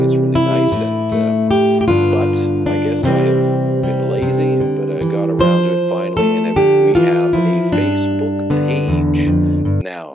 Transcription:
0, 0, Header, 1, 2, 480
1, 0, Start_track
1, 0, Key_signature, 0, "major"
1, 0, Tempo, 777202
1, 440, Time_signature, 6, 3, 24, 8
1, 6061, End_track
2, 0, Start_track
2, 0, Title_t, "Steel-string acoustic guitar"
2, 0, Program_c, 0, 25
2, 0, Note_on_c, 0, 48, 71
2, 0, Note_on_c, 0, 52, 45
2, 0, Note_on_c, 0, 55, 47
2, 0, Note_on_c, 0, 60, 87
2, 218, Note_on_c, 0, 64, 90
2, 411, Note_off_c, 0, 48, 0
2, 414, Note_off_c, 0, 52, 0
2, 438, Note_off_c, 0, 60, 0
2, 444, Note_on_c, 0, 45, 68
2, 445, Note_off_c, 0, 55, 0
2, 691, Note_on_c, 0, 57, 43
2, 924, Note_off_c, 0, 64, 0
2, 930, Note_on_c, 0, 67, 95
2, 1110, Note_off_c, 0, 67, 0
2, 1117, Note_on_c, 0, 67, 75
2, 1133, Note_off_c, 0, 57, 0
2, 1157, Note_off_c, 0, 67, 0
2, 1158, Note_off_c, 0, 45, 0
2, 1159, Note_on_c, 0, 65, 96
2, 1162, Note_on_c, 0, 43, 74
2, 1168, Note_on_c, 0, 50, 48
2, 1170, Note_on_c, 0, 59, 47
2, 1177, Note_on_c, 0, 62, 46
2, 1637, Note_off_c, 0, 62, 0
2, 1645, Note_on_c, 0, 62, 78
2, 1850, Note_off_c, 0, 43, 0
2, 1853, Note_off_c, 0, 59, 0
2, 1873, Note_on_c, 0, 48, 68
2, 1877, Note_off_c, 0, 50, 0
2, 1877, Note_off_c, 0, 65, 0
2, 1879, Note_on_c, 0, 52, 44
2, 1880, Note_off_c, 0, 62, 0
2, 1883, Note_on_c, 0, 60, 77
2, 1887, Note_on_c, 0, 55, 47
2, 2361, Note_off_c, 0, 55, 0
2, 2368, Note_on_c, 0, 55, 42
2, 2600, Note_off_c, 0, 48, 0
2, 2608, Note_on_c, 0, 48, 57
2, 2841, Note_off_c, 0, 52, 0
2, 2844, Note_on_c, 0, 50, 56
2, 2850, Note_off_c, 0, 48, 0
2, 3089, Note_off_c, 0, 50, 0
2, 3094, Note_on_c, 0, 52, 47
2, 3329, Note_on_c, 0, 53, 65
2, 3335, Note_off_c, 0, 52, 0
2, 3337, Note_off_c, 0, 60, 0
2, 3338, Note_off_c, 0, 55, 0
2, 3339, Note_on_c, 0, 72, 105
2, 3807, Note_off_c, 0, 72, 0
2, 3809, Note_on_c, 0, 69, 96
2, 3820, Note_on_c, 0, 57, 59
2, 4050, Note_off_c, 0, 57, 0
2, 4052, Note_on_c, 0, 50, 64
2, 4054, Note_on_c, 0, 67, 92
2, 4290, Note_off_c, 0, 67, 0
2, 4293, Note_on_c, 0, 65, 99
2, 4296, Note_off_c, 0, 50, 0
2, 4303, Note_on_c, 0, 52, 63
2, 4525, Note_off_c, 0, 69, 0
2, 4527, Note_on_c, 0, 64, 80
2, 4530, Note_off_c, 0, 53, 0
2, 4534, Note_off_c, 0, 52, 0
2, 4537, Note_on_c, 0, 53, 57
2, 4768, Note_off_c, 0, 65, 0
2, 4770, Note_off_c, 0, 64, 0
2, 4771, Note_on_c, 0, 62, 92
2, 4774, Note_on_c, 0, 43, 68
2, 4775, Note_off_c, 0, 53, 0
2, 5251, Note_on_c, 0, 50, 61
2, 5255, Note_on_c, 0, 59, 46
2, 5483, Note_off_c, 0, 43, 0
2, 5486, Note_on_c, 0, 40, 66
2, 5722, Note_off_c, 0, 40, 0
2, 5724, Note_on_c, 0, 41, 61
2, 5959, Note_off_c, 0, 41, 0
2, 5961, Note_on_c, 0, 43, 62
2, 6061, Note_off_c, 0, 43, 0
2, 6061, Note_off_c, 0, 50, 0
2, 6061, Note_off_c, 0, 59, 0
2, 6061, Note_off_c, 0, 62, 0
2, 6061, End_track
0, 0, End_of_file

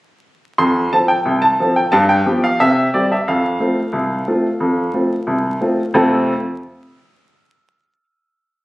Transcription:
0, 0, Header, 1, 2, 480
1, 0, Start_track
1, 0, Key_signature, -1, "major"
1, 0, Tempo, 668896
1, 419, Time_signature, 2, 2, 24, 8
1, 6207, End_track
2, 0, Start_track
2, 0, Title_t, "Upright piano"
2, 0, Program_c, 0, 0
2, 419, Note_on_c, 0, 84, 80
2, 421, Note_on_c, 0, 41, 74
2, 624, Note_off_c, 0, 41, 0
2, 647, Note_off_c, 0, 84, 0
2, 665, Note_on_c, 0, 81, 76
2, 668, Note_on_c, 0, 53, 38
2, 673, Note_on_c, 0, 60, 42
2, 675, Note_on_c, 0, 69, 42
2, 776, Note_on_c, 0, 79, 74
2, 783, Note_off_c, 0, 81, 0
2, 798, Note_off_c, 0, 53, 0
2, 801, Note_off_c, 0, 60, 0
2, 803, Note_off_c, 0, 69, 0
2, 901, Note_on_c, 0, 36, 66
2, 970, Note_off_c, 0, 79, 0
2, 1017, Note_on_c, 0, 81, 88
2, 1104, Note_off_c, 0, 36, 0
2, 1148, Note_on_c, 0, 53, 52
2, 1156, Note_on_c, 0, 60, 45
2, 1158, Note_on_c, 0, 69, 54
2, 1246, Note_off_c, 0, 81, 0
2, 1265, Note_on_c, 0, 79, 74
2, 1278, Note_off_c, 0, 53, 0
2, 1283, Note_off_c, 0, 60, 0
2, 1284, Note_off_c, 0, 69, 0
2, 1377, Note_on_c, 0, 81, 94
2, 1382, Note_off_c, 0, 79, 0
2, 1382, Note_on_c, 0, 43, 93
2, 1497, Note_off_c, 0, 81, 0
2, 1501, Note_on_c, 0, 79, 92
2, 1584, Note_off_c, 0, 43, 0
2, 1622, Note_on_c, 0, 53, 51
2, 1623, Note_on_c, 0, 59, 52
2, 1628, Note_on_c, 0, 67, 59
2, 1692, Note_off_c, 0, 79, 0
2, 1749, Note_on_c, 0, 77, 87
2, 1753, Note_off_c, 0, 53, 0
2, 1754, Note_off_c, 0, 59, 0
2, 1757, Note_off_c, 0, 67, 0
2, 1864, Note_off_c, 0, 77, 0
2, 1866, Note_on_c, 0, 76, 87
2, 1867, Note_on_c, 0, 48, 90
2, 2055, Note_off_c, 0, 76, 0
2, 2067, Note_off_c, 0, 48, 0
2, 2108, Note_on_c, 0, 74, 72
2, 2109, Note_on_c, 0, 55, 51
2, 2113, Note_on_c, 0, 60, 43
2, 2117, Note_on_c, 0, 67, 48
2, 2223, Note_off_c, 0, 74, 0
2, 2236, Note_on_c, 0, 76, 59
2, 2239, Note_off_c, 0, 55, 0
2, 2241, Note_off_c, 0, 60, 0
2, 2244, Note_off_c, 0, 67, 0
2, 2348, Note_off_c, 0, 76, 0
2, 2354, Note_on_c, 0, 77, 64
2, 2355, Note_on_c, 0, 41, 68
2, 2553, Note_off_c, 0, 41, 0
2, 2584, Note_on_c, 0, 57, 37
2, 2590, Note_on_c, 0, 60, 39
2, 2592, Note_on_c, 0, 65, 38
2, 2715, Note_off_c, 0, 57, 0
2, 2719, Note_off_c, 0, 60, 0
2, 2721, Note_off_c, 0, 65, 0
2, 2819, Note_on_c, 0, 36, 54
2, 3025, Note_off_c, 0, 36, 0
2, 3069, Note_on_c, 0, 57, 35
2, 3071, Note_on_c, 0, 60, 35
2, 3073, Note_on_c, 0, 65, 45
2, 3199, Note_off_c, 0, 57, 0
2, 3201, Note_off_c, 0, 60, 0
2, 3202, Note_off_c, 0, 65, 0
2, 3303, Note_on_c, 0, 41, 62
2, 3507, Note_off_c, 0, 41, 0
2, 3542, Note_on_c, 0, 57, 30
2, 3545, Note_on_c, 0, 60, 36
2, 3548, Note_on_c, 0, 65, 38
2, 3675, Note_off_c, 0, 57, 0
2, 3677, Note_off_c, 0, 60, 0
2, 3679, Note_off_c, 0, 65, 0
2, 3697, Note_off_c, 0, 77, 0
2, 3782, Note_on_c, 0, 36, 54
2, 3988, Note_off_c, 0, 36, 0
2, 4026, Note_on_c, 0, 57, 35
2, 4028, Note_on_c, 0, 60, 41
2, 4034, Note_on_c, 0, 65, 41
2, 4158, Note_off_c, 0, 57, 0
2, 4159, Note_off_c, 0, 60, 0
2, 4164, Note_off_c, 0, 65, 0
2, 4263, Note_on_c, 0, 41, 84
2, 4263, Note_on_c, 0, 48, 76
2, 4267, Note_on_c, 0, 65, 73
2, 4269, Note_on_c, 0, 60, 83
2, 4272, Note_on_c, 0, 57, 75
2, 4273, Note_on_c, 0, 69, 74
2, 4531, Note_off_c, 0, 41, 0
2, 4531, Note_off_c, 0, 48, 0
2, 4533, Note_off_c, 0, 65, 0
2, 4534, Note_off_c, 0, 60, 0
2, 4535, Note_off_c, 0, 57, 0
2, 4536, Note_off_c, 0, 69, 0
2, 6207, End_track
0, 0, End_of_file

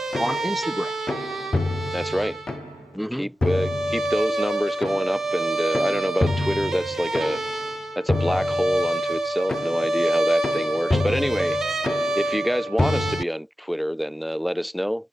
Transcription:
0, 0, Header, 1, 4, 480
1, 0, Start_track
1, 0, Tempo, 937500
1, 1748, Time_signature, 10, 3, 24, 8
1, 6774, End_track
2, 0, Start_track
2, 0, Title_t, "Violin"
2, 0, Program_c, 0, 40
2, 0, Note_on_c, 0, 72, 91
2, 83, Note_on_c, 0, 70, 84
2, 90, Note_off_c, 0, 72, 0
2, 322, Note_on_c, 0, 69, 72
2, 330, Note_off_c, 0, 70, 0
2, 570, Note_on_c, 0, 67, 76
2, 577, Note_off_c, 0, 69, 0
2, 802, Note_on_c, 0, 69, 81
2, 810, Note_off_c, 0, 67, 0
2, 1275, Note_off_c, 0, 69, 0
2, 1774, Note_on_c, 0, 74, 95
2, 2461, Note_off_c, 0, 74, 0
2, 2491, Note_on_c, 0, 74, 97
2, 3208, Note_on_c, 0, 70, 87
2, 3216, Note_off_c, 0, 74, 0
2, 3442, Note_on_c, 0, 72, 77
2, 3449, Note_off_c, 0, 70, 0
2, 3570, Note_on_c, 0, 70, 84
2, 3578, Note_off_c, 0, 72, 0
2, 3692, Note_on_c, 0, 69, 84
2, 3700, Note_off_c, 0, 70, 0
2, 4041, Note_off_c, 0, 69, 0
2, 4164, Note_on_c, 0, 74, 97
2, 4858, Note_off_c, 0, 74, 0
2, 4880, Note_on_c, 0, 74, 105
2, 5594, Note_on_c, 0, 72, 94
2, 5602, Note_off_c, 0, 74, 0
2, 5633, Note_on_c, 0, 74, 79
2, 5641, Note_off_c, 0, 72, 0
2, 5670, Note_on_c, 0, 72, 95
2, 5678, Note_off_c, 0, 74, 0
2, 5834, Note_on_c, 0, 74, 97
2, 5841, Note_off_c, 0, 72, 0
2, 5947, Note_on_c, 0, 75, 100
2, 5955, Note_off_c, 0, 74, 0
2, 6071, Note_on_c, 0, 74, 105
2, 6079, Note_off_c, 0, 75, 0
2, 6432, Note_off_c, 0, 74, 0
2, 6550, Note_on_c, 0, 69, 93
2, 6774, Note_off_c, 0, 69, 0
2, 6774, End_track
3, 0, Start_track
3, 0, Title_t, "Darbuka"
3, 66, Note_on_c, 9, 63, 63
3, 117, Note_off_c, 9, 63, 0
3, 549, Note_on_c, 9, 63, 62
3, 600, Note_off_c, 9, 63, 0
3, 783, Note_on_c, 9, 64, 87
3, 834, Note_off_c, 9, 64, 0
3, 1265, Note_on_c, 9, 63, 67
3, 1316, Note_off_c, 9, 63, 0
3, 1505, Note_on_c, 9, 62, 24
3, 1556, Note_off_c, 9, 62, 0
3, 1746, Note_on_c, 9, 64, 75
3, 1798, Note_off_c, 9, 64, 0
3, 1984, Note_on_c, 9, 62, 22
3, 2035, Note_off_c, 9, 62, 0
3, 2466, Note_on_c, 9, 63, 64
3, 2517, Note_off_c, 9, 63, 0
3, 3180, Note_on_c, 9, 64, 93
3, 3232, Note_off_c, 9, 64, 0
3, 3663, Note_on_c, 9, 63, 68
3, 3714, Note_off_c, 9, 63, 0
3, 3904, Note_on_c, 9, 62, 23
3, 3955, Note_off_c, 9, 62, 0
3, 4142, Note_on_c, 9, 64, 79
3, 4193, Note_off_c, 9, 64, 0
3, 4385, Note_on_c, 9, 62, 23
3, 4436, Note_off_c, 9, 62, 0
3, 4861, Note_on_c, 9, 63, 63
3, 4912, Note_off_c, 9, 63, 0
3, 5344, Note_on_c, 9, 63, 66
3, 5396, Note_off_c, 9, 63, 0
3, 5584, Note_on_c, 9, 64, 100
3, 5635, Note_off_c, 9, 64, 0
3, 6064, Note_on_c, 9, 63, 74
3, 6115, Note_off_c, 9, 63, 0
3, 6302, Note_on_c, 9, 62, 29
3, 6353, Note_off_c, 9, 62, 0
3, 6547, Note_on_c, 9, 64, 89
3, 6598, Note_off_c, 9, 64, 0
3, 6774, End_track
4, 0, Start_track
4, 0, Title_t, "Frame drum"
4, 75, Note_on_c, 9, 64, 67
4, 127, Note_off_c, 9, 64, 0
4, 555, Note_on_c, 9, 64, 72
4, 607, Note_off_c, 9, 64, 0
4, 788, Note_on_c, 9, 64, 73
4, 840, Note_off_c, 9, 64, 0
4, 1274, Note_on_c, 9, 64, 61
4, 1325, Note_off_c, 9, 64, 0
4, 1752, Note_on_c, 9, 64, 72
4, 1803, Note_off_c, 9, 64, 0
4, 2471, Note_on_c, 9, 64, 64
4, 2522, Note_off_c, 9, 64, 0
4, 2943, Note_on_c, 9, 64, 70
4, 2994, Note_off_c, 9, 64, 0
4, 3180, Note_on_c, 9, 64, 77
4, 3231, Note_off_c, 9, 64, 0
4, 3662, Note_on_c, 9, 64, 69
4, 3713, Note_off_c, 9, 64, 0
4, 4141, Note_on_c, 9, 64, 87
4, 4192, Note_off_c, 9, 64, 0
4, 4869, Note_on_c, 9, 64, 70
4, 4920, Note_off_c, 9, 64, 0
4, 5346, Note_on_c, 9, 64, 78
4, 5397, Note_off_c, 9, 64, 0
4, 5594, Note_on_c, 9, 64, 84
4, 5645, Note_off_c, 9, 64, 0
4, 6072, Note_on_c, 9, 64, 79
4, 6123, Note_off_c, 9, 64, 0
4, 6550, Note_on_c, 9, 64, 97
4, 6601, Note_off_c, 9, 64, 0
4, 6774, End_track
0, 0, End_of_file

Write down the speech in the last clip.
on Instagram. That's right. Mm-hmm. Keep uh, keep those numbers going up, and uh, I don't know about Twitter. That's like a that's a black hole unto itself. No idea how that thing works. But anyway, if you guys want us to be on Twitter, then uh, let us know.